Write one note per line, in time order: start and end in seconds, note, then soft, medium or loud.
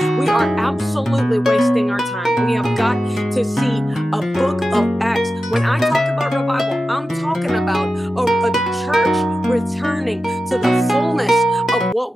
0.00 0.27 D#3 medium
0.00 0.26 F#4 medium
0.26 0.39 E3 medium
0.26 1.06 G#4 medium
0.39 0.79 F#2 medium
0.39 1.49 D#4 soft
0.39 1.17 E4 soft
0.80 1.05 G#2 medium
1.06 1.19 A#2 medium
1.18 2.36 B2 medium
1.46 1.98 C#5 medium
1.58 2.75 B3 medium
1.99 2.14 B4 medium
2.25 2.77 A#4 medium
2.37 2.63 B2 medium
2.64 2.76 A#2 medium
2.64 4.21 G#4 medium
2.78 3.54 G#2 medium
2.78 3.54 B3 soft
2.78 3.56 F#4 soft
3.17 4.21 G#3 medium
3.57 3.95 C#3 medium
3.57 4.33 B3 soft
3.96 4.21 D#3 medium
4.22 4.34 F3 medium
4.34 5.52 F#2 medium
4.34 5.90 F4 soft
4.34 4.61 G#4 soft
4.34 5.43 C#5 soft
4.62 5.13 G#4 medium
4.75 5.90 A#3 medium
5.16 5.79 A#4 medium
5.43 5.56 B4 medium
5.53 5.78 A#2 medium
5.53 5.80 C#5 medium
5.79 5.91 B2 medium
5.79 5.89 D#5 medium
5.92 7.47 C#3 medium
5.92 6.19 E5 loud
6.21 6.58 F5 medium
6.32 7.09 C#4 medium
6.59 7.36 E5 medium
6.71 7.47 F4 soft
7.10 7.34 E3 medium
7.35 7.48 F3 medium
7.48 9.04 F#2 medium
7.48 9.05 D#4 soft
7.48 7.74 F#4 soft
7.75 8.53 G#4 medium
8.27 8.53 A#4 medium
8.54 8.93 B4 loud
8.66 9.06 F#4 soft
8.94 10.23 A#4 medium
9.05 10.62 F#2 medium
9.05 9.83 D#4 soft
9.05 10.49 F#4 soft
9.44 10.60 A#3 medium
9.84 10.61 D#4 soft
10.24 10.61 A#4 soft
10.51 10.61 F#4 soft
10.63 11.92 B2 medium
10.63 11.80 F#3 soft
10.63 11.92 B3 soft
10.63 11.92 D#4 soft
10.63 10.79 F#4 medium
10.90 11.28 G#4 medium
11.29 11.67 A#4 loud
11.69 11.92 B4 loud
11.80 11.92 F#3 medium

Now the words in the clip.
we are absolutely wasting our time. We have got to see a book of Acts. When I talk about revival, I'm talking about a, a church returning to the fullness of what